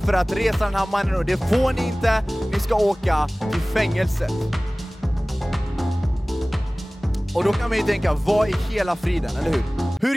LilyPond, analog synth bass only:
\new Staff \with { instrumentName = "Analog synth bass" } { \clef bass \time 4/4 \key c \major \tempo 4 = 120 r8. a,,16 r4 f,16 d,16 c,16 f,,8. f,8 | c,8. c,16 r4 g,8. a,16 r8 a,,16 a,,16 | r8. a,,16 r4 f,16 d,16 c,16 f,,8. f,8 | c,8. c,16 r4 g,8. a,16 r8 a,,16 a,,16 |
r8. a,,16 r4 f,16 d,16 c,16 f,,8. f,8 | }